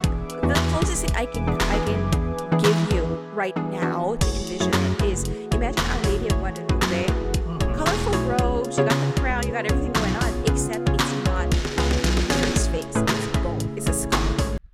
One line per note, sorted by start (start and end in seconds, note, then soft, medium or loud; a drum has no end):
0.00 0.24 E1 medium
0.00 0.36 E3 medium
0.00 0.36 B3 medium
0.00 4.17 E5 medium
0.00 kick loud
0.00 closed hi-hat medium
0.04 0.36 D4 medium
0.04 0.36 G#4 loud
0.04 4.17 B4 medium
0.04 4.17 G#5 medium
0.04 4.17 D6 medium
0.30 closed hi-hat medium
0.43 0.53 E2 loud
0.43 0.75 E3 medium
0.43 0.75 B3 medium
0.43 0.75 D4 medium
0.43 0.76 F#4 medium
0.56 0.76 E2 loud
0.56 snare medium
0.56 clap loud
0.56 closed hi-hat medium
0.82 1.36 E3 medium
0.82 1.36 B3 medium
0.82 1.36 D4 medium
0.82 1.36 G#4 loud
0.82 kick loud
0.82 closed hi-hat medium
0.95 1.15 E1 medium
1.08 kick medium
1.08 closed hi-hat loud
1.34 1.54 E1 loud
1.34 closed hi-hat medium
1.47 1.69 E3 medium
1.47 1.69 B3 medium
1.47 1.69 D4 medium
1.47 1.69 G#4 medium
1.60 1.80 E1 medium
1.60 snare loud
1.60 clap loud
1.60 closed hi-hat medium
1.73 2.06 E3 medium
1.73 2.06 B3 medium
1.73 2.06 D4 medium
1.73 2.06 G#4 loud
1.87 2.14 F#1 medium
1.87 closed hi-hat medium
2.12 2.32 E2 loud
2.12 2.45 E3 medium
2.12 2.45 B3 medium
2.12 2.45 D4 medium
2.12 2.45 G#4 loud
2.12 kick loud
2.12 closed hi-hat medium
2.39 closed hi-hat medium
2.52 2.84 E3 medium
2.52 2.62 E3 loud
2.52 2.84 B3 medium
2.52 2.84 D4 medium
2.52 2.84 G#4 loud
2.64 2.85 E3 loud
2.64 snare medium
2.64 clap loud
2.64 closed hi-hat medium
2.91 3.45 E3 medium
2.91 3.45 B3 medium
2.91 3.45 D4 medium
2.91 3.45 G#4 loud
2.91 kick loud
2.91 closed hi-hat medium
3.04 3.14 E2 loud
3.56 3.78 E3 medium
3.56 3.78 B3 medium
3.56 3.78 D4 medium
3.56 3.78 G#4 medium
3.82 4.14 E3 medium
3.82 4.15 B3 medium
3.82 4.15 D4 medium
3.82 4.15 F#4 loud
4.21 4.41 F#1 loud
4.21 8.35 E3 medium
4.21 4.54 A3 medium
4.21 8.35 A3 medium
4.21 4.54 E4 medium
4.21 4.54 F#4 medium
4.21 8.35 F#4 medium
4.21 14.58 G#4 medium
4.21 4.54 G#4 medium
4.21 4.54 C#5 loud
4.21 kick loud
4.21 closed hi-hat loud
4.21 crash loud
4.47 closed hi-hat medium
4.60 4.70 F#2 loud
4.60 4.93 A3 medium
4.60 4.93 E4 medium
4.60 4.93 F#4 medium
4.60 4.93 G#4 medium
4.60 4.93 C#5 loud
4.73 4.93 F#2 loud
4.73 snare medium
4.73 clap loud
4.73 closed hi-hat medium
4.99 5.43 A3 medium
4.99 5.43 E4 medium
4.99 5.43 F#4 medium
4.99 5.43 G#4 medium
4.99 5.43 B4 medium
4.99 kick loud
4.99 closed hi-hat medium
5.13 5.32 F#1 loud
5.25 closed hi-hat loud
5.51 5.72 F#1 loud
5.51 5.95 A3 medium
5.51 5.95 E4 medium
5.51 5.95 F#4 medium
5.51 5.95 G#4 medium
5.51 5.95 C#5 medium
5.51 kick medium
5.51 closed hi-hat medium
5.78 5.98 E1 loud
5.78 snare loud
5.78 clap loud
5.78 closed hi-hat medium
6.04 6.24 E1 loud
6.04 6.25 A3 medium
6.04 6.25 E4 medium
6.04 6.25 F#4 medium
6.04 6.26 G#4 medium
6.04 6.26 C#5 loud
6.04 kick medium
6.04 open hi-hat medium
6.30 6.50 F#1 loud
6.30 6.62 A3 medium
6.30 6.62 E4 medium
6.30 6.62 F#4 medium
6.30 6.62 G#4 medium
6.30 6.63 C#5 loud
6.30 kick loud
6.30 closed hi-hat medium
6.56 closed hi-hat medium
6.69 6.79 F#2 medium
6.69 7.01 A3 medium
6.69 7.01 E4 medium
6.69 7.02 F#4 medium
6.69 7.02 G#4 medium
6.69 7.02 B4 medium
6.69 kick loud
6.82 7.02 F#2 loud
6.82 snare medium
6.82 clap loud
6.82 closed hi-hat medium
7.08 7.51 A3 medium
7.08 7.51 E4 medium
7.08 7.51 F#4 medium
7.08 7.51 G#4 medium
7.08 7.52 B4 loud
7.08 kick loud
7.08 closed hi-hat medium
7.21 7.41 F#1 medium
7.34 kick medium
7.34 closed hi-hat loud
7.60 7.80 F#1 loud
7.60 8.03 A3 medium
7.60 8.04 E4 medium
7.60 8.04 F#4 medium
7.60 8.04 G#4 medium
7.60 8.04 C#5 loud
7.60 kick medium
7.60 closed hi-hat medium
7.86 8.14 E1 loud
7.86 snare loud
7.86 clap loud
7.86 closed hi-hat medium
8.12 8.32 B1 loud
8.12 8.34 A3 medium
8.12 8.34 E4 medium
8.12 8.34 F#4 medium
8.12 8.34 G#4 medium
8.12 8.34 C#5 loud
8.12 open hi-hat medium
8.39 8.58 C#2 loud
8.39 14.58 C#3 medium
8.39 8.71 B3 medium
8.39 12.52 B3 medium
8.39 8.71 C#4 medium
8.39 8.71 F4 medium
8.39 12.52 F4 medium
8.39 8.71 G#4 medium
8.39 8.71 C#5 loud
8.39 kick loud
8.39 closed hi-hat loud
8.65 closed hi-hat medium
8.78 8.88 C#3 loud
8.78 9.10 B3 medium
8.78 9.10 C#4 medium
8.78 9.10 F4 medium
8.78 9.10 G#4 medium
8.78 9.10 C#5 loud
8.90 9.11 C#3 loud
8.90 snare medium
8.90 clap loud
8.90 closed hi-hat medium
9.17 9.60 B3 medium
9.17 9.60 C#4 medium
9.17 9.60 F4 medium
9.17 9.60 G#4 medium
9.17 9.60 C#5 loud
9.17 kick loud
9.17 closed hi-hat medium
9.30 9.50 C#2 medium
9.43 closed hi-hat loud
9.69 9.89 C#2 loud
9.69 10.12 B3 medium
9.69 10.12 C#4 medium
9.69 10.12 F4 medium
9.69 10.12 G#4 medium
9.69 10.12 C#5 loud
9.69 kick medium
9.69 closed hi-hat medium
9.95 10.15 B1 loud
9.95 snare medium
9.95 clap loud
9.95 closed hi-hat medium
10.21 10.41 B1 medium
10.21 10.43 B3 medium
10.21 10.43 C#4 medium
10.21 10.43 F4 medium
10.21 10.43 G#4 medium
10.21 10.43 C#5 medium
10.21 kick medium
10.21 open hi-hat medium
10.47 10.67 C#2 loud
10.47 10.80 B3 medium
10.47 10.80 C#4 medium
10.47 10.80 F4 medium
10.47 10.80 G#4 medium
10.47 10.80 B4 loud
10.47 kick loud
10.47 closed hi-hat medium
10.73 closed hi-hat medium
10.86 10.97 C#3 loud
10.86 11.19 B3 medium
10.86 11.19 C#4 medium
10.86 11.19 F4 medium
10.86 11.19 G#4 medium
10.86 11.19 C#5 loud
10.86 kick loud
10.99 11.19 C#3 loud
10.99 snare medium
10.99 clap loud
10.99 closed hi-hat medium
11.25 11.69 B3 medium
11.25 11.69 C#4 medium
11.25 11.69 F4 medium
11.25 11.69 G#4 medium
11.25 11.69 C#5 loud
11.25 kick loud
11.25 closed hi-hat medium
11.39 11.59 C#2 loud
11.52 kick medium
11.52 snare medium
11.52 closed hi-hat loud
11.65 snare medium
11.78 11.98 C#2 loud
11.78 12.21 B3 medium
11.78 12.21 C#4 medium
11.78 12.21 F4 medium
11.78 12.21 G#4 medium
11.78 12.21 B4 medium
11.78 snare medium
11.78 closed hi-hat medium
11.91 snare medium
12.04 12.24 B1 medium
12.04 snare medium
12.04 closed hi-hat medium
12.17 snare medium
12.30 12.50 G#1 medium
12.30 12.51 B3 medium
12.30 12.52 C#4 medium
12.30 12.52 F4 medium
12.30 12.52 G#4 medium
12.30 12.52 C#5 loud
12.30 snare loud
12.30 open hi-hat medium
12.43 snare loud
12.56 12.76 A1 loud
12.56 12.88 A3 medium
12.56 14.58 A3 medium
12.56 12.88 C#4 medium
12.56 12.88 E4 medium
12.56 14.58 E4 medium
12.56 12.89 G#4 medium
12.56 12.89 C#5 loud
12.56 kick loud
12.56 closed hi-hat medium
12.82 closed hi-hat medium
12.95 13.05 A2 loud
12.95 13.27 A3 medium
12.95 13.28 C#4 medium
12.95 13.28 E4 medium
12.95 13.28 G#4 medium
12.95 13.28 B4 medium
13.08 13.28 A2 loud
13.08 snare medium
13.08 clap loud
13.08 closed hi-hat medium
13.34 13.77 A3 medium
13.34 13.77 C#4 medium
13.34 13.77 E4 medium
13.34 13.78 G#4 medium
13.34 13.78 E5 medium
13.34 kick loud
13.34 closed hi-hat medium
13.47 13.67 A1 loud
13.60 closed hi-hat loud
13.86 14.06 A1 medium
13.86 14.30 A3 medium
13.86 14.30 C#4 medium
13.86 14.30 E4 medium
13.86 14.30 G#4 medium
13.86 14.30 C#5 loud
13.86 kick medium
13.86 closed hi-hat medium
14.12 14.32 G#1 loud
14.12 snare loud
14.12 clap loud
14.12 closed hi-hat medium
14.38 14.58 G#1 medium
14.38 14.58 A3 medium
14.38 14.58 C#4 medium
14.38 14.58 E4 medium
14.38 14.58 G#4 medium
14.38 14.58 C#5 loud
14.38 kick medium
14.38 open hi-hat medium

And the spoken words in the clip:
the closest thing I can I can give you right now to envision it is imagine Our Lady of Guadalupe Mhm. colorful robes, you got the crown, you got everything going on, except it's not Mary's face. It's bone. It's a skull.